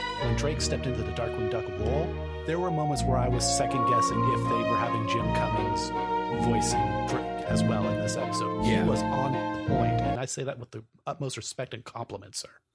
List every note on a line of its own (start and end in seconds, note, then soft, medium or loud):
0.00 0.20 B4 medium
0.00 0.18 B5 medium
0.20 0.52 A#1 soft
0.20 0.52 A#2 soft
0.20 0.29 G#4 soft
0.20 0.58 A#4 soft
0.20 0.29 A#4 soft
0.20 0.59 D5 medium
0.59 0.91 D#2 soft
0.59 0.91 D#3 soft
0.59 2.75 F#4 soft
0.59 2.52 D#5 soft
0.98 1.72 F#4 soft
1.76 2.08 D#2 soft
1.76 2.08 D#3 soft
1.76 2.15 G#4 soft
2.15 2.92 A#4 soft
2.55 2.91 F#5 soft
2.93 3.25 A#1 medium
2.93 3.25 A#2 soft
2.93 5.16 F3 soft
2.93 5.16 C#4 soft
2.93 3.71 F5 medium
3.31 3.39 C#4 soft
3.31 3.40 F4 soft
3.31 3.39 A#4 soft
3.31 3.68 C#5 soft
3.70 3.79 C#4 soft
3.70 3.79 F4 soft
3.70 4.44 A#4 soft
3.70 3.79 A#4 soft
3.70 4.07 C#6 medium
4.07 4.38 A#1 medium
4.07 4.38 A#2 soft
4.07 5.19 C6 medium
4.44 4.52 C#4 soft
4.44 4.52 F4 soft
4.44 4.54 A#4 soft
4.44 4.83 D#5 medium
4.84 4.92 C#4 soft
4.84 4.92 F4 soft
4.84 4.92 A#4 soft
4.84 5.20 C#5 soft
5.20 5.50 A#1 soft
5.20 5.50 A#2 medium
5.20 5.73 A#2 medium
5.20 7.41 F#3 soft
5.20 7.44 D#4 soft
5.20 5.56 D#5 medium
5.20 6.30 A#5 medium
5.57 5.65 D#4 soft
5.57 5.65 F#4 soft
5.57 6.70 A#4 medium
5.57 5.65 C5 soft
5.96 6.04 D#4 soft
5.96 6.04 F#4 soft
5.96 6.04 C5 soft
6.31 6.63 A#1 soft
6.31 6.63 A#2 soft
6.31 7.08 G#5 medium
6.70 6.78 D#4 soft
6.70 6.79 F#4 soft
6.70 7.09 C5 medium
6.70 6.79 C5 soft
7.08 7.18 D#4 soft
7.08 7.17 F#4 soft
7.08 7.46 A#4 soft
7.08 7.17 C5 soft
7.08 7.44 F5 medium
7.45 7.75 A1 medium
7.45 7.75 A2 medium
7.45 9.51 F3 soft
7.45 10.15 D#4 medium
7.45 7.81 C5 medium
7.45 8.20 D#5 medium
7.82 7.90 D#4 soft
7.82 7.90 F4 soft
7.82 8.19 C5 medium
7.82 7.90 C5 soft
8.20 8.28 D#4 soft
8.20 8.28 F4 soft
8.20 8.94 A4 soft
8.20 8.28 C5 soft
8.20 8.56 C6 medium
8.56 8.87 A1 soft
8.56 8.86 A2 medium
8.56 9.38 A5 medium
8.93 9.01 D#4 soft
8.93 9.01 F4 soft
8.93 9.31 C5 medium
8.93 9.02 C5 soft
9.32 9.40 D#4 soft
9.32 9.40 F4 soft
9.32 9.67 C5 medium
9.32 9.40 C5 soft
9.67 9.98 A#1 medium
9.67 9.98 A#2 medium
9.67 10.15 A#2 medium
9.67 10.15 F3 medium
9.67 10.04 A#4 medium
9.67 10.15 F5 medium
10.04 10.12 C#4 soft
10.04 10.13 F4 soft
10.04 10.13 A#4 soft
10.04 10.15 C#5 medium